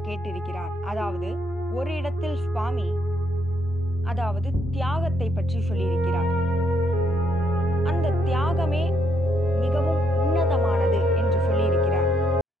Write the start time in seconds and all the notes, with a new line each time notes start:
Already playing: F2 C3 G#4
1.01 F4
2.18 G#4
4.53 C5, taiko
5.57 E5
5.72 A#4
5.78 C#5
6.93 G#4
8.08 G4
8.13 F4
8.22 G4
9.24 G#4
10.40 A#4
11.51 G#4